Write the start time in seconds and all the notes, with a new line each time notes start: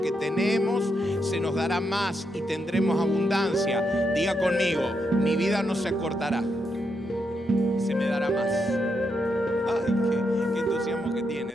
Already playing: G3 G4
0.00 A#4
0.37 G3 A#3
1.17 A#4
1.56 A#3
2.35 A#4
2.74 G3 A#3 G4
3.54 G4 D5
3.93 A#3
4.34 C5
4.72 A#4
5.12 G3 A#3
5.91 G4
6.30 A#3
7.10 A#4
7.49 G3 A#3
7.91 C5
8.29 G4 D5
8.68 A#3 C5
9.10 A#4
9.47 A#4
9.82 C5
9.88 G3 A#3 A#4
10.67 G4
11.06 A#3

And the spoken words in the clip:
que tenemos, se nos dará más y tendremos abundancia. Diga conmigo, mi vida no se acortará, se me dará más. Ay, qué, qué entusiasmo que tiene.